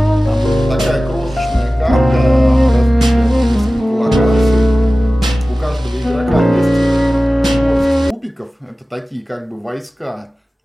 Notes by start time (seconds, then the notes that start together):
Already playing: G#1 F3 A#3 D#4 G#4 C5
0.25 C#5
0.44 C3 F4 A#4 C#5
0.79 D#5, brush sweep, snare, hi-hat pedal
1.37 F5
1.54 A#1
1.88 C2 A#2 C4 D#4 F#4, brush sweep
1.93 C4 C5
2.70 A#3
3.01 brush sweep, snare, hi-hat pedal
3.31 C4
3.44 A#3
3.55 G#3
3.67 A#3
3.75 muted upright bass stroke
3.80 A3
4.06 D#3 G#4
4.11 B1 C#4 F#4, brush sweep, snare
4.17 B4
5.22 brush sweep, snare, hi-hat pedal
6.04 B3
6.28 A#1 F3 A#3
6.32 D#4 G#4, brush sweep
6.39 C#4 C5
7.13 C#4
7.44 brush sweep, snare, hi-hat pedal
7.80 D#2